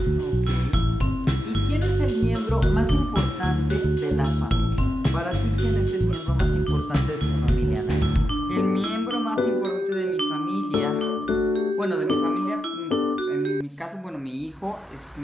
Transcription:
Already playing: F#4
0.07 D2
0.19 closed hi-hat
0.33 B1
0.46 E4, snare, closed hi-hat
0.73 A1 E4, kick, closed hi-hat
1.00 G1 C4, kick, closed hi-hat
1.27 C2 E4, snare, closed hi-hat
1.54 G1 E4, closed hi-hat
1.81 F#4, closed hi-hat
2.08 closed hi-hat
2.22 A1
2.35 E4, closed hi-hat
2.49 C2
2.62 D2 F#4, kick, closed hi-hat
2.89 D2 D4, kick, closed hi-hat
3.16 C2 E4, snare, closed hi-hat
3.43 D2 E4, closed hi-hat
3.70 F#4, closed hi-hat
3.84 D2
3.97 closed hi-hat
4.11 D2
4.24 E4, closed hi-hat
4.51 A1 E4, kick, closed hi-hat
4.78 G1 C4, kick, closed hi-hat
5.04 C2 E4, snare, closed hi-hat
5.31 G1 E4, snare, closed hi-hat
5.58 F#4, closed hi-hat
5.87 closed hi-hat
6.00 A1
6.13 E4, closed hi-hat
6.28 C2
6.40 D2 F#4, kick, closed hi-hat
6.67 D2 D4, closed hi-hat
6.94 C2 E4, snare, closed hi-hat
7.21 D2 E4, closed hi-hat
7.48 F#4, kick, closed hi-hat
7.62 D2
7.75 closed hi-hat
7.89 D2, snare
8.02 E4, mid tom
8.16 kick
8.30 D4
8.56 B3 D4 G4 A4
8.84 E4
9.11 D4
9.37 B3 D4 F#4 G4 B4
9.65 G4
9.92 F#4
10.19 D4
10.74 A3 D4 E4 F#4 A4
11.01 D4
11.28 A3 D4 F#4 A4
11.55 G4
11.82 F#4
12.09 B3 D4 G4 A4
12.64 E4
12.91 B3 D4 G4 A4
13.18 F#4
13.45 G4

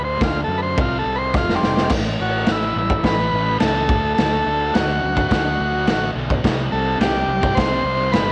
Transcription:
Already playing: D2 D3 A3
0.04 C5
0.21 D2 D3 A3 F4, kick, snare, crash
0.44 F#2 A4
0.49 D3 A3
0.58 B4
0.62 C5
0.77 C2 C3 G3 C4, kick, crash
0.81 F4
0.99 A4
1.05 C2 C3 G3
1.15 B4 C5
1.34 F1 F2 C3 F3 F4, kick, snare
1.49 snare
1.55 G3 C4
1.62 F1 F2 C3, snare
1.77 snare
1.89 A1 A2 E3, kick, snare, crash
1.94 A3
2.19 A1 A2 E3 F#4
2.24 A3
2.46 A1 A2 E3, snare, crash
2.51 A3 E4
2.62 A3
2.66 E3
2.76 A1 E4, muted distorted electric guitar stroke
2.89 A3, kick
2.94 E3
3.04 A1 B4, kick, snare, crash
3.18 A3
3.22 E3
3.31 A1 A2 E3
3.36 A3
3.46 E3 A3
3.60 C#2 A2 E3 A4, snare, crash
3.64 A3
3.75 A3
3.79 E3
3.88 D2 D3 A3 D4, kick
4.14 D3 A4, crash
4.18 D2 A3 D4, snare
4.45 D2 D3 A3
4.49 D4
4.72 D2 D3 A3 D4 F#4, snare, crash
4.87 D4
4.91 A3
5.02 D2, muted distorted electric guitar stroke
5.15 D4, kick
5.19 A3
5.28 D2 F#4, kick, snare, crash
5.44 D4
5.48 A3
5.58 D2 D3 A3 D4
5.73 D4
5.77 A3
5.87 A1 D3 A3, snare, crash
5.91 D4
6.00 D4
6.05 A3
6.14 B1 D3 A3 D4
6.30 kick
6.43 C2 C3 G3, kick, snare, crash
6.47 C4
6.69 C2 C3 G3 A4
6.74 C4
6.98 C2 C3 G3 G4, snare, crash
7.03 C4
7.12 C4
7.17 G3
7.28 C2, muted distorted electric guitar stroke
7.41 C4, kick
7.45 G3
7.55 C2 C5, kick, snare, crash
7.70 C4
7.75 G3
7.83 C2 C3 G3
7.87 C4
7.96 C4
8.01 G3
8.12 G1 C3 G3 B4, snare, crash
8.16 C4
8.25 C4

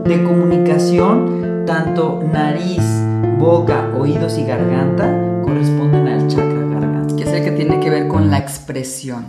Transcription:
0.05 F3
0.51 F4
0.98 A4
1.43 A3
1.87 F4
2.33 A3
2.78 A2
3.23 F4
3.68 A4
4.15 A3
4.59 F3
5.03 F4
5.47 D3
5.93 F#4
6.38 A4
6.82 A3
7.26 D4
7.69 F#4
8.14 G2

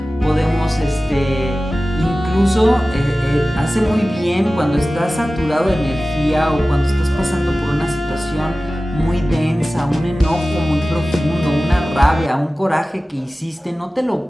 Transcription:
Already playing: C#2 C#3 G#3 B3 F4
0.21 G#1 G#3 B3
0.51 F4
0.81 G#3 D#4
1.11 F#1 F#2 C#4
1.42 F#3
1.72 F#1 A#3 F4
2.03 C#2 F#3 F#4
2.33 C#4
2.64 F#3 F4
2.94 A#1 A#2 C#4
3.25 F3
3.54 A#1 A#3
3.86 F2 F3 D#4
4.17 C#4
4.45 F3 C#4
4.77 D#2 D#3 A#3 F4
5.08 F#3
5.37 D#2 A#3
5.67 A#1 F#3 D#4
5.99 F4
6.29 F#3
6.58 C#2 C#3 F4
6.89 G#3
7.19 C#2 B3
7.49 G#1 G#3
7.80 F4
8.09 G#3
8.39 F#1 F#2 C#4
8.69 F#3
8.99 F#1 A#3
9.29 A#1 A#2, snare
9.60 D4, snare
9.77 snare
9.91 F3, snare
10.20 D#2 D#3 D#4, kick, crash
10.51 G3, closed hi-hat
10.82 G#3, closed hi-hat
10.97 A#3
11.12 G3 D#4, snare, closed hi-hat
11.43 A#3, closed hi-hat
11.72 G3, kick, closed hi-hat
12.02 D#2 D#3 C4, kick, closed hi-hat

